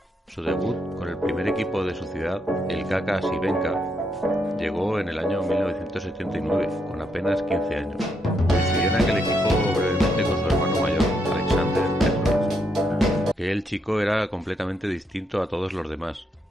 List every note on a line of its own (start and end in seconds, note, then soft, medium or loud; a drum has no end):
0.46 2.44 F#1 soft
0.46 2.44 F#2 soft
0.46 1.05 C#4 medium
0.46 1.05 F#4 medium
0.46 1.05 A4 medium
0.46 1.06 C#5 medium
1.22 1.42 C#4 medium
1.22 1.42 F#4 soft
1.22 1.42 A4 soft
1.22 1.42 B4 medium
1.47 2.24 C#4 medium
1.47 2.24 F#4 medium
1.47 2.24 A4 medium
1.47 2.24 C#5 medium
2.47 4.19 F#1 soft
2.47 4.19 F#2 soft
2.47 3.06 C#4 medium
2.47 3.06 F#4 medium
2.47 3.06 A4 medium
2.47 3.06 C#5 medium
3.23 3.43 C#4 medium
3.23 3.43 F#4 soft
3.23 3.43 A4 medium
3.23 3.43 C#5 medium
3.23 3.46 B5 soft
3.47 4.23 C#4 medium
3.47 3.73 F#4 medium
3.47 3.73 A4 medium
3.47 3.55 C5 soft
3.47 3.71 A5 medium
3.55 3.73 C#5 medium
3.73 3.96 C#5 soft
3.73 3.97 F#5 medium
3.73 3.97 A5 soft
3.98 4.46 E4 soft
3.98 4.22 C#5 soft
3.98 4.21 E5 medium
4.22 6.20 G#1 medium
4.22 6.20 G#2 medium
4.22 5.04 D4 medium
4.22 5.04 G#4 medium
4.22 5.04 B4 medium
4.22 4.30 C#5 medium
4.22 4.28 D5 medium
4.29 5.07 D5 medium
5.23 5.43 D4 medium
5.23 5.43 G#4 medium
5.23 5.43 B4 medium
5.23 5.44 C#5 medium
5.48 6.26 D4 medium
5.48 6.26 G#4 medium
5.48 6.26 B4 medium
5.48 6.26 D5 medium
6.24 8.21 G#1 medium
6.24 8.21 G#2 medium
6.49 7.08 D4 medium
6.49 7.08 G#4 medium
6.49 7.08 B4 medium
6.49 7.08 D5 medium
7.24 7.44 D4 medium
7.24 7.44 G#4 medium
7.24 7.44 B4 medium
7.24 7.45 D5 medium
7.50 8.27 D4 medium
7.50 8.27 G#4 medium
7.50 8.27 B4 medium
7.50 8.27 E5 medium
7.99 snare soft
8.25 mid tom medium
8.39 floor tom medium
8.49 8.86 F#1 medium
8.49 8.69 C#4 medium
8.49 8.70 F#4 medium
8.49 8.70 A4 medium
8.49 8.70 C#5 medium
8.49 8.97 F#5 medium
8.49 kick medium
8.49 crash medium
8.74 8.95 C#4 medium
8.74 8.95 F#4 medium
8.74 8.95 A4 soft
8.74 8.95 C#5 medium
8.74 closed hi-hat medium
8.89 9.47 F#1 medium
8.99 9.20 C#4 medium
8.99 9.20 F#4 medium
8.99 9.20 A4 medium
8.99 9.20 B4 medium
8.99 9.51 E5 medium
8.99 kick medium
8.99 snare medium
8.99 closed hi-hat medium
9.25 9.45 C#4 medium
9.25 9.45 F#4 medium
9.25 9.46 A4 medium
9.25 9.46 C#5 medium
9.25 closed hi-hat medium
9.50 9.97 F#1 medium
9.50 9.70 C#4 medium
9.50 9.70 F#4 medium
9.50 9.70 A4 medium
9.50 9.71 B4 medium
9.50 9.76 F#5 medium
9.50 kick loud
9.50 closed hi-hat medium
9.75 9.95 C#4 medium
9.75 9.95 F#4 medium
9.75 9.95 A4 medium
9.75 9.95 B4 medium
9.75 10.47 C#5 medium
9.75 closed hi-hat medium
10.00 10.24 A1 medium
10.00 10.20 C#4 medium
10.00 10.20 F#4 medium
10.00 10.20 A4 medium
10.00 10.21 B4 medium
10.00 kick medium
10.00 snare medium
10.00 closed hi-hat medium
10.25 10.49 E1 medium
10.25 10.45 C#4 medium
10.25 10.45 F#4 medium
10.25 10.45 A4 medium
10.25 10.46 C#5 medium
10.25 closed hi-hat medium
10.50 11.22 F#1 medium
10.50 10.70 C#4 medium
10.50 10.70 F#4 medium
10.50 10.71 A4 medium
10.50 10.98 C#5 medium
10.50 10.71 E5 medium
10.50 kick medium
10.50 closed hi-hat medium
10.75 10.95 C#4 medium
10.75 10.95 F#4 medium
10.75 10.95 A4 soft
10.75 10.96 E5 medium
10.75 closed hi-hat medium
11.00 11.20 C#4 medium
11.00 11.20 F#4 medium
11.00 11.20 A4 medium
11.00 12.27 A4 medium
11.00 11.21 B4 medium
11.00 kick loud
11.00 snare medium
11.00 closed hi-hat medium
11.25 11.49 F#1 medium
11.25 11.45 C#4 medium
11.25 11.45 F#4 medium
11.25 11.45 A4 medium
11.25 11.45 C#5 medium
11.25 closed hi-hat medium
11.50 11.97 F#1 medium
11.50 11.70 C#4 medium
11.50 11.70 F#4 medium
11.50 11.71 A4 medium
11.50 11.71 B4 medium
11.50 kick medium
11.50 closed hi-hat medium
11.75 11.96 C#4 medium
11.75 11.96 F#4 medium
11.75 11.96 A4 medium
11.75 11.96 B4 medium
11.75 closed hi-hat medium
12.00 12.24 A1 medium
12.00 12.20 C#4 medium
12.00 12.21 F#4 medium
12.00 12.21 A4 medium
12.00 12.21 C#5 medium
12.00 kick medium
12.00 snare medium
12.00 closed hi-hat medium
12.25 12.86 G#1 medium
12.25 12.97 G#2 medium
12.25 12.67 D4 medium
12.25 12.67 G#4 medium
12.25 12.67 B4 medium
12.25 12.67 D5 medium
12.25 kick medium
12.25 closed hi-hat medium
12.50 closed hi-hat medium
12.75 12.96 D4 medium
12.75 12.96 G#4 medium
12.75 12.96 B4 medium
12.75 12.96 E5 medium
12.75 closed hi-hat medium
12.90 13.32 G#1 medium
13.01 13.21 D4 medium
13.01 13.21 G#4 medium
13.01 13.21 B4 medium
13.01 13.21 D5 medium
13.01 kick medium
13.01 snare medium
13.01 closed hi-hat medium
13.26 13.32 D4 medium
13.26 13.32 G#4 medium
13.26 13.32 B4 medium
13.26 13.32 D5 medium
13.26 closed hi-hat medium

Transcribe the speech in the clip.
Su debut con el primer equipo de su ciudad, el KK Sivenka, llegó en el año 1979, con apenas 15 años. Coincidió en aquel equipo brevemente con su hermano mayor, Alexander Petrovic. Aquel chico era completamente distinto a todos los demás,